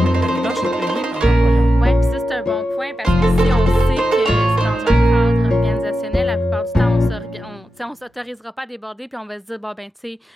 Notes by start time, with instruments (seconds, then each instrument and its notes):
Already playing: upright bass F2
0.02 nylon-string guitar C4 F4 A4
0.06 mandolin D#4 C5
0.14 mandolin D#4 C5
0.22 mandolin D#4 C5
0.28 mandolin D#4 C5
0.35 mandolin D#4 C5
0.43 mandolin D#4 C5
0.50 mandolin D#4 C5
0.56 mandolin D#4 C5
0.62 nylon-string guitar C4 F4 A4, mandolin D#4 C5
0.73 mandolin D#4 C5
0.82 mandolin D#4 C5
0.87 mandolin D#4 C5
0.95 mandolin D#4 C5
1.04 mandolin D#4 C5
1.14 mandolin D#4 C5
1.21 upright bass A#1, nylon-string guitar A#3, mandolin C#4 A#4
1.85 nylon-string guitar F4 A#4 C#5
2.46 nylon-string guitar F4 A#4 C#5
3.05 upright bass F1, nylon-string guitar F3, mandolin F4 C5
3.22 mandolin C4 A4
3.38 mandolin C4 A4
3.44 mandolin C4 A4
3.51 mandolin C4 A4
3.57 mandolin C4 A4
3.66 mandolin C4 A4, nylon-string guitar F4 A4 C5
3.73 mandolin C4 A4
3.79 mandolin C4 A4
3.96 mandolin D#4 C5
4.11 mandolin C4 A4
4.25 upright bass A1, mandolin F4 C#5, nylon-string guitar F4 A4
4.57 mandolin D#4 C5
4.86 upright bass A#1, nylon-string guitar A#3, mandolin C#4 A#4
5.50 nylon-string guitar F4 A#4 C#5
6.13 upright bass F2, nylon-string guitar F4 A#4 C#5
6.75 upright bass A#1, nylon-string guitar A#2 F3 C#4 F4 A#4 F5